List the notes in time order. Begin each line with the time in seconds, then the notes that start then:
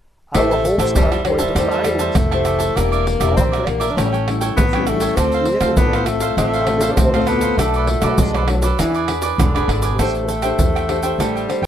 0.35 A1 A3 E4 G4 C5 E5 A5, pandeiro, tamborim, shaker, surdo
0.51 C5 E5 A5, pandeiro, shaker
0.65 muted cavaquinho stroke, pandeiro, shaker
0.78 A1 E4 G4 C5 E5 A5, pandeiro, tamborim, shaker
0.95 E2 E3 G3 G4 C5 E5 A5, pandeiro, shaker, surdo
1.11 C5 E5 A5, pandeiro, tamborim, shaker
1.25 G3 E4 G4 C5, muted cavaquinho stroke, pandeiro, tamborim
1.39 C5 E5 A5, pandeiro, shaker
1.55 E2 A3 E4 G4 C5 E5 A5, pandeiro, tamborim, shaker, surdo
1.71 C5 E5 A5, pandeiro, shaker
1.84 E4 G4 C5, pandeiro, tamborim, shaker
1.99 C5 E5 A5, pandeiro, shaker
2.15 F1 E3 A3, pandeiro, tamborim, shaker, surdo
2.31 E4 G4 C5 E5 A5, pandeiro, tamborim, shaker
2.45 G4 C5 E5 A5, pandeiro, tamborim, shaker
2.59 C5 E5 A5, pandeiro, shaker
2.75 E1 E3 A#3 D4 G4 A#4 D5 E5, pandeiro, tamborim, shaker, surdo
2.92 A#4 D5 E5, pandeiro, shaker
3.06 muted cavaquinho stroke, pandeiro
3.20 E1 A#3 D4 G4 A#4 D5 E5, pandeiro, tamborim, shaker
3.37 A#1 E3 C4 G4 A#4 D5 E5, pandeiro, shaker, surdo
3.52 A#4 D5 E5, pandeiro, tamborim, shaker
3.66 A#3 D4 G4, muted cavaquinho stroke, pandeiro, tamborim, surdo
3.80 A#4 D5 E5, pandeiro, shaker
3.90 D4
3.96 A1 A2 G3 C#4 E4 A4 C#5 G5, pandeiro, tamborim, shaker, surdo
4.00 E4
4.13 A4 C#5 G5, pandeiro, shaker
4.28 G3 C#4 E4, pandeiro, tamborim
4.41 A4 C#5 G5, pandeiro, shaker
4.57 A1 E3 B3, pandeiro, tamborim, shaker, surdo
4.73 G3 C#4 E4 A4 C#5 G5, pandeiro, tamborim, shaker
4.87 A3 E4 A4 C#5 G5, pandeiro, tamborim, shaker
5.00 A4 C#5 G5, pandeiro, shaker
5.17 D2 D3 A3 C4 D4 F4 A4 C5, pandeiro, tamborim, shaker, surdo
5.21 F5
5.32 C5 F5, pandeiro, shaker
5.36 A4
5.45 muted cavaquinho stroke, pandeiro
5.61 D2 A3 C4 F4 A4 C5 F5, pandeiro, tamborim, shaker
5.77 A1 A2 B3 D4 A4 C5, pandeiro, shaker, surdo
5.82 F5
5.93 A4 C5 F5, pandeiro, tamborim, shaker
6.06 A3 C4 F4, muted cavaquinho stroke, pandeiro, tamborim, shaker
6.20 A4 C5 F5, pandeiro, shaker
6.37 A1 D3 A3 C4 D4 F4 A4 C5 F5, pandeiro, tamborim, shaker, surdo
6.54 A4 C5 F5, pandeiro, shaker
6.67 A3 C4 F4, pandeiro, tamborim
6.81 A4 C5 F5, pandeiro, shaker
6.91 D4
6.97 D2 A2 C4, pandeiro, tamborim, shaker, surdo
7.14 A3 C4 F4 A4 C5 F5, pandeiro, tamborim, shaker
7.27 B3 D4 A4 C5 F5, pandeiro, tamborim, shaker
7.41 A4 C5 F5, pandeiro, shaker
7.57 B1 B2 A3 D4 F#4 A4, pandeiro, tamborim, shaker, surdo
7.62 B4 D5
7.74 B4 D5, pandeiro, shaker
7.78 A4
7.87 muted cavaquinho stroke, pandeiro
8.02 B1 A3 D4 F#4 B4 D5, pandeiro, tamborim, shaker
8.06 A4
8.18 B1 F#3 G#3 D4 A4 B4, pandeiro, shaker, surdo
8.22 D5
8.34 A4 B4 D5, pandeiro, tamborim, shaker
8.48 F#3 A3 D4 F#4, muted cavaquinho stroke, pandeiro, tamborim
8.62 A4 B4 D5, pandeiro, shaker
8.79 E2 E3 D4 E4 G#4 B4 D5, pandeiro, tamborim, shaker, surdo
8.94 G#4 B4 D5, pandeiro, shaker
9.08 D4 G#4 B4, pandeiro, tamborim
9.22 G#4 B4 D5, pandeiro, shaker
9.38 E1 B2 D3, pandeiro, tamborim, shaker, surdo
9.55 D4 G#4 B4 D5, pandeiro, tamborim, shaker
9.68 G#1 E4 G#4 B4 D5, pandeiro, tamborim
9.82 G#4 B4 D5, pandeiro, shaker
9.99 A1 A3 D4 G4 A4 C5 E5 G5, pandeiro, tamborim, shaker, surdo
10.14 muted cavaquinho stroke, pandeiro, shaker
10.28 A4 C5 E5 G5, pandeiro, shaker
10.42 D4 G4 C5 E5 G5, pandeiro, tamborim, shaker
10.58 E2 E3, pandeiro, shaker, surdo
10.75 C5 E5 G5, pandeiro, tamborim, shaker
10.88 D4 G4 A4 C5 E5 G5, pandeiro, tamborim
11.03 D4 G4 C5 E5 G5, pandeiro, shaker
11.18 A1 G3 A3 A4 C5 E5 G5, pandeiro, tamborim, shaker, surdo
11.35 C5 E5 G5, pandeiro, shaker
11.48 D4 G4 C5, muted cavaquinho stroke, pandeiro, tamborim
11.62 E2